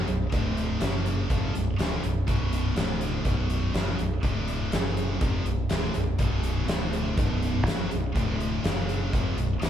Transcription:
0.08 B0 B1 F#2, closed hi-hat
0.32 D1 D2 A2 D3, kick, closed hi-hat
0.57 closed hi-hat
0.80 F#1 F#2 C#3 F#3, snare, closed hi-hat
1.06 closed hi-hat
1.29 F1 F2 C3 F3, kick, closed hi-hat
1.55 B0 B1 F#2, closed hi-hat
1.78 D1 D2 A2 D3, snare, closed hi-hat
2.03 B0 B1 F#2, closed hi-hat
2.27 B0 B1 F#2 B2, kick, closed hi-hat
2.53 closed hi-hat
2.76 D1 D2 A2 D3, snare, closed hi-hat
3.01 closed hi-hat
3.25 B0 B1 F#2 B2, kick, closed hi-hat
3.50 closed hi-hat
3.73 F#1 F#2 C#3 F#3, snare, closed hi-hat
3.99 B0 B1 F#2, closed hi-hat
4.23 D1 D2 A2 D3, kick, closed hi-hat
4.48 closed hi-hat
4.72 F#1 F#2 C#3 F#3, snare, closed hi-hat
4.97 closed hi-hat
5.21 F1 F2 C3 F3, kick, closed hi-hat
5.45 B0 B1 F#2, closed hi-hat
5.69 D1 D2 A2 D3, snare, closed hi-hat
5.94 B0 B1 F#2, closed hi-hat
6.18 B0 B1 F#2 B2, kick, closed hi-hat
6.43 closed hi-hat
6.68 D1 D2 A2 D3, snare, closed hi-hat
6.93 closed hi-hat
7.16 B0 B1 F#2 B2, kick, closed hi-hat
7.42 closed hi-hat
7.65 F#1 F#2 C#3 F#3, snare, closed hi-hat
7.90 B0 B1 F#2, closed hi-hat
8.15 D1 D2 A2 D3, kick, closed hi-hat
8.40 closed hi-hat
8.64 F#1 F#2 C#3 F#3, snare, closed hi-hat
8.89 closed hi-hat
9.13 F1 F2 C3 F3, kick, closed hi-hat
9.37 B0 B1 F#2, closed hi-hat
9.61 D1 D2 A2 D3, snare, closed hi-hat

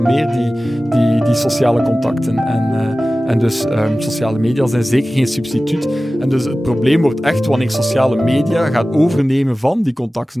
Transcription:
0.05 A#2 F5
0.37 A#3
0.64 D3
0.92 D4 E5
1.21 D3 D5
1.52 D4
1.79 C3 E5
2.11 E3
2.38 C4 G5
2.70 G4
2.99 E4 E5
3.31 G4
3.60 D3 D5
3.95 F3
4.27 A3
4.60 F4
4.90 A3
5.22 F4
5.51 D3 A4
5.67 A#4
5.82 A3 C5
6.13 F4
6.42 F3 A#4
6.72 A3 A4
7.02 F4
7.30 A2 C5
7.62 A3
7.74 D5
7.91 G4
8.19 E3 E5
8.50 A3 C5
8.81 G4
9.10 A#2 A4

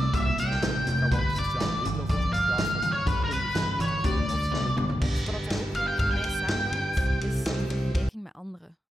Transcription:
Already playing: C3 A3 D5
0.13 C2 C3 A#3 E5, kick, closed hi-hat
0.38 C2 G5, closed hi-hat
0.51 snare
0.62 A1 C3 A3, snare, closed hi-hat
0.87 F1 C3 A3, closed hi-hat
1.11 G1 G2 D3 B4, kick, closed hi-hat
1.36 G1 D5, closed hi-hat
1.60 G1 G2 E3, snare, closed hi-hat
1.85 G1 G2 E3, closed hi-hat
2.09 G1 G2 F3 D5, kick, closed hi-hat
2.33 G1 F5, closed hi-hat
2.58 G1 G2 E3, snare, closed hi-hat
2.82 G1 G2 E3, closed hi-hat
2.92 C#5
3.06 G1 G2 D3 B4, kick, closed hi-hat
3.24 A#4
3.31 G1 B4, closed hi-hat
3.55 G1 G2 E3, snare, closed hi-hat
3.79 G1 G2 E3 C#5, closed hi-hat
4.04 D2 D3 A3 D5, kick, closed hi-hat
4.28 D2, closed hi-hat
4.52 C2 D3 B3, snare
4.77 F#1 D3 B3, mid tom
4.90 floor tom
5.02 G1 B3 D4 G4 B4, kick, crash
5.26 G1 B3 D4 G4 B4, ride
5.50 G1 B3 D4 G4 B4, snare, ride
5.74 G1 B3 G4 F5, ride
5.78 D4 B4
5.88 G5
5.99 G1 B3 D4 G4 B4 F5, kick, ride
6.11 G5
6.24 G1 B3 D4 G4 B4 G5, ride
6.48 G1 B3 D4 G4 B4, snare, ride
6.72 G1 B3 D4 G4 B4, ride
6.96 C2 C4 E4 G4 C5, kick, ride
7.21 C2 C4 E4 G4 A4, ride
7.45 C2 C4 E4 G4 C5, snare, ride
7.70 C2 C4 E4 G4 C5, ride
7.95 C2 C4 E4 G4 B4, kick, ride

